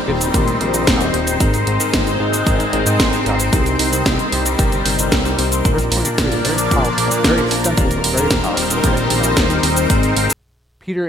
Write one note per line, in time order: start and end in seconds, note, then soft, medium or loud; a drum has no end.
0.00 1.38 G3 medium
0.00 1.38 C4 medium
0.00 5.61 D#4 medium
0.00 3.49 A#4 medium
0.00 5.61 C5 medium
0.08 0.31 D#1 medium
0.08 0.31 D#3 medium
0.08 0.31 C4 medium
0.08 0.31 D#4 medium
0.08 0.31 G4 medium
0.08 0.31 C5 medium
0.21 closed hi-hat soft
0.21 cabasa medium
0.34 0.58 A#1 medium
0.34 0.52 D#3 medium
0.34 0.52 C4 medium
0.34 0.52 D#4 medium
0.34 0.52 G4 medium
0.34 0.52 A#4 medium
0.34 kick loud
0.34 closed hi-hat medium
0.34 cabasa soft
0.48 closed hi-hat soft
0.48 cabasa soft
0.61 0.73 A#1 medium
0.61 0.97 D#3 medium
0.61 0.97 C4 medium
0.61 0.97 D#4 medium
0.61 0.97 G4 medium
0.61 0.97 A#4 medium
0.61 closed hi-hat medium
0.74 0.86 A#1 loud
0.74 closed hi-hat soft
0.74 cabasa medium
0.87 1.11 D#1 medium
0.87 kick loud
0.87 snare loud
0.87 closed hi-hat medium
0.87 cabasa soft
1.01 1.37 D#3 medium
1.01 1.37 C4 medium
1.01 1.37 D#4 medium
1.01 1.37 G4 medium
1.01 1.37 C5 loud
1.01 closed hi-hat soft
1.01 cabasa soft
1.14 1.38 D#1 loud
1.14 closed hi-hat medium
1.27 closed hi-hat soft
1.27 cabasa medium
1.40 1.64 G#1 medium
1.40 1.77 G#2 medium
1.40 3.51 G#3 medium
1.40 1.77 C4 medium
1.40 5.61 C4 medium
1.40 1.77 D#4 medium
1.40 1.77 G#4 medium
1.40 1.77 A#4 medium
1.40 kick loud
1.40 closed hi-hat medium
1.40 cabasa soft
1.54 closed hi-hat soft
1.54 cabasa soft
1.67 1.79 G#1 loud
1.67 closed hi-hat medium
1.80 2.09 G#2 medium
1.80 2.09 C4 medium
1.80 2.09 D#4 medium
1.80 2.09 G#4 medium
1.80 2.09 A#4 medium
1.80 closed hi-hat soft
1.80 cabasa medium
1.93 2.17 G#1 loud
1.93 kick loud
1.93 snare loud
1.93 closed hi-hat medium
1.93 cabasa soft
2.07 closed hi-hat soft
2.07 cabasa soft
2.20 2.44 G#1 loud
2.20 2.43 G#2 medium
2.20 2.43 C4 medium
2.20 2.43 D#4 medium
2.20 2.43 G#4 medium
2.20 2.43 C5 medium
2.33 closed hi-hat soft
2.33 cabasa medium
2.47 2.58 G#1 loud
2.47 2.65 G#2 medium
2.47 2.65 C4 medium
2.47 2.64 D#4 medium
2.47 2.64 G#4 medium
2.47 2.64 A#4 medium
2.47 kick loud
2.47 closed hi-hat medium
2.47 cabasa medium
2.60 closed hi-hat soft
2.60 cabasa soft
2.73 2.85 G#1 medium
2.73 3.10 G#2 medium
2.73 3.10 C4 medium
2.73 3.10 D#4 medium
2.73 3.10 G#4 medium
2.73 3.10 A#4 medium
2.73 closed hi-hat medium
2.86 2.98 G#2 loud
2.86 closed hi-hat soft
2.86 cabasa medium
3.00 3.12 G#1 medium
3.00 kick loud
3.00 snare loud
3.00 closed hi-hat medium
3.00 cabasa medium
3.13 3.50 G#2 medium
3.13 3.50 C4 medium
3.13 3.50 D#4 medium
3.13 3.50 G#4 medium
3.13 3.50 C5 loud
3.13 closed hi-hat soft
3.13 cabasa soft
3.26 3.50 G#1 medium
3.26 closed hi-hat medium
3.40 closed hi-hat soft
3.40 cabasa medium
3.53 3.77 C2 loud
3.53 3.89 C3 medium
3.53 5.63 G3 medium
3.53 3.89 C4 medium
3.53 3.89 D#4 medium
3.53 3.90 G4 medium
3.53 10.33 A#4 medium
3.53 3.89 A#4 medium
3.53 kick loud
3.53 closed hi-hat medium
3.53 cabasa medium
3.66 closed hi-hat soft
3.66 cabasa soft
3.79 4.03 C2 medium
3.79 open hi-hat loud
3.93 4.21 C3 medium
3.93 4.21 C4 medium
3.93 4.21 D#4 medium
3.93 4.21 G4 medium
3.93 4.21 A#4 medium
3.93 closed hi-hat soft
3.93 cabasa medium
4.06 4.18 C2 loud
4.06 kick loud
4.06 snare loud
4.06 closed hi-hat medium
4.06 cabasa medium
4.19 closed hi-hat soft
4.19 cabasa soft
4.32 4.56 C2 medium
4.32 4.56 C3 medium
4.32 4.56 C4 medium
4.32 4.56 D#4 medium
4.32 4.56 G4 medium
4.32 4.56 C5 medium
4.32 open hi-hat loud
4.46 closed hi-hat soft
4.46 cabasa medium
4.59 4.83 G1 medium
4.59 4.77 C3 medium
4.59 4.77 C4 medium
4.59 4.77 D#4 medium
4.59 4.77 G4 medium
4.59 4.77 A#4 medium
4.59 kick loud
4.59 closed hi-hat medium
4.59 cabasa medium
4.72 closed hi-hat soft
4.72 cabasa soft
4.85 4.97 G1 medium
4.85 5.22 C3 medium
4.85 5.22 C4 medium
4.85 5.22 D#4 medium
4.85 5.22 G4 medium
4.85 5.22 A#4 medium
4.85 open hi-hat loud
4.99 5.11 G1 loud
4.99 closed hi-hat soft
4.99 cabasa medium
5.12 5.36 C2 medium
5.12 kick loud
5.12 snare loud
5.12 closed hi-hat medium
5.12 cabasa soft
5.25 5.62 C3 medium
5.25 5.62 C4 medium
5.25 5.62 D#4 medium
5.25 5.62 G4 medium
5.25 5.62 C5 loud
5.25 closed hi-hat soft
5.25 cabasa soft
5.39 5.62 C2 loud
5.39 open hi-hat loud
5.52 closed hi-hat soft
5.52 cabasa medium
5.65 5.89 A#1 medium
5.65 6.02 A#2 medium
5.65 7.75 F3 medium
5.65 6.02 A#3 medium
5.65 7.75 A#3 medium
5.65 6.02 D4 medium
5.65 7.76 D4 medium
5.65 6.02 F4 medium
5.65 6.02 A#4 medium
5.65 7.75 D5 medium
5.65 kick loud
5.65 closed hi-hat medium
5.65 cabasa medium
5.78 closed hi-hat soft
5.78 cabasa soft
5.92 6.04 A#1 loud
5.92 open hi-hat loud
6.05 6.33 A#2 medium
6.05 6.33 A#3 medium
6.05 6.33 D4 medium
6.05 6.33 F4 medium
6.05 6.33 A#4 medium
6.05 closed hi-hat soft
6.05 cabasa medium
6.18 6.42 A#1 loud
6.18 kick loud
6.18 snare loud
6.18 closed hi-hat medium
6.18 cabasa medium
6.32 open hi-hat medium
6.32 cabasa soft
6.45 6.68 A#1 loud
6.45 6.68 A#2 medium
6.45 6.68 A#3 medium
6.45 6.68 D4 medium
6.45 6.68 F4 medium
6.45 6.68 C5 medium
6.45 open hi-hat loud
6.58 closed hi-hat soft
6.58 cabasa medium
6.71 6.83 A#1 loud
6.71 6.89 A#2 medium
6.71 6.89 A#3 medium
6.71 6.89 D4 medium
6.71 6.89 F4 medium
6.71 6.89 A#4 loud
6.71 kick loud
6.71 closed hi-hat medium
6.71 cabasa medium
6.85 closed hi-hat soft
6.85 cabasa soft
6.98 7.10 A#1 medium
6.98 7.35 A#2 medium
6.98 7.35 A#3 medium
6.98 7.35 D4 medium
6.98 7.35 F4 medium
6.98 7.35 A#4 medium
6.98 open hi-hat loud
7.11 7.23 A#2 loud
7.11 closed hi-hat soft
7.11 cabasa medium
7.24 7.48 A#1 loud
7.24 kick loud
7.24 snare loud
7.24 closed hi-hat medium
7.24 cabasa medium
7.38 7.74 A#2 medium
7.38 7.74 A#3 medium
7.38 7.74 D4 medium
7.38 7.74 F4 medium
7.38 7.74 C5 loud
7.38 closed hi-hat soft
7.38 cabasa soft
7.51 7.75 A#1 medium
7.51 open hi-hat loud
7.64 closed hi-hat soft
7.64 cabasa medium
7.77 8.01 D#1 loud
7.77 8.14 D#3 medium
7.77 9.88 G3 medium
7.77 10.33 C4 medium
7.77 8.14 C4 medium
7.77 10.33 D#4 medium
7.77 8.14 D#4 medium
7.77 8.14 G4 medium
7.77 8.14 A#4 medium
7.77 10.33 C5 medium
7.77 kick loud
7.77 closed hi-hat loud
7.77 cabasa medium
7.91 closed hi-hat soft
7.91 cabasa soft
8.04 8.28 D#1 medium
8.04 open hi-hat loud
8.17 8.46 D#3 medium
8.17 8.46 C4 medium
8.17 8.46 D#4 medium
8.17 8.46 G4 medium
8.17 8.46 A#4 medium
8.17 closed hi-hat soft
8.17 cabasa medium
8.31 8.42 D#1 loud
8.31 kick loud
8.31 snare loud
8.31 closed hi-hat medium
8.31 cabasa soft
8.44 closed hi-hat soft
8.44 cabasa soft
8.57 8.81 D#1 medium
8.57 8.81 D#3 medium
8.57 8.81 C4 medium
8.57 8.81 D#4 medium
8.57 8.81 G4 medium
8.57 8.81 C5 medium
8.57 open hi-hat loud
8.70 closed hi-hat soft
8.70 cabasa medium
8.84 9.07 A#1 medium
8.84 9.02 D#3 medium
8.84 9.02 C4 medium
8.84 9.02 D#4 medium
8.84 9.02 G4 medium
8.84 9.02 A#4 loud
8.84 kick loud
8.84 closed hi-hat loud
8.84 cabasa medium
8.97 closed hi-hat soft
8.97 cabasa soft
9.10 9.22 A#1 medium
9.10 9.47 D#3 medium
9.10 9.47 C4 medium
9.10 9.47 D#4 medium
9.10 9.47 G4 medium
9.10 9.47 A#4 medium
9.10 open hi-hat loud
9.23 9.35 A#1 loud
9.23 closed hi-hat soft
9.23 cabasa medium
9.37 9.61 D#1 medium
9.37 kick loud
9.37 snare loud
9.37 closed hi-hat medium
9.37 cabasa medium
9.50 9.87 D#3 medium
9.50 9.87 C4 medium
9.50 9.87 D#4 medium
9.50 9.87 G4 medium
9.50 9.87 C5 loud
9.50 closed hi-hat soft
9.50 cabasa soft
9.63 9.87 D#1 loud
9.63 open hi-hat loud
9.77 closed hi-hat soft
9.77 cabasa medium
9.90 10.14 G#1 medium
9.90 10.27 G#2 medium
9.90 10.33 G#3 medium
9.90 10.27 C4 medium
9.90 10.27 D#4 medium
9.90 10.27 G#4 medium
9.90 10.27 A#4 medium
9.90 kick loud
9.90 closed hi-hat loud
9.90 cabasa soft
10.03 closed hi-hat soft
10.03 cabasa soft
10.17 10.28 G#1 loud
10.17 open hi-hat loud
10.30 closed hi-hat soft
10.30 cabasa medium